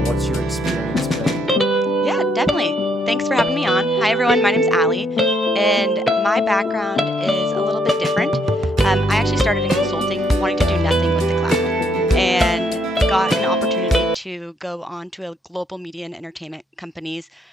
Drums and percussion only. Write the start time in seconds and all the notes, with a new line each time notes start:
0.05 closed hi-hat
0.34 closed hi-hat
0.66 snare
0.96 snare
1.11 snare
1.26 snare
7.88 snare
8.04 snare
8.18 high tom
8.33 mid tom
8.48 mid tom
8.63 floor tom
8.79 kick, closed hi-hat
9.11 closed hi-hat
9.39 kick, closed hi-hat
9.71 snare, closed hi-hat
10.01 closed hi-hat
10.30 kick, closed hi-hat
10.60 kick, closed hi-hat
10.92 closed hi-hat
11.20 closed hi-hat
11.51 snare, closed hi-hat
11.82 closed hi-hat
12.11 kick, closed hi-hat
12.41 kick, closed hi-hat
12.72 closed hi-hat
13.00 kick, closed hi-hat
13.31 snare, closed hi-hat
13.62 closed hi-hat
13.91 kick, closed hi-hat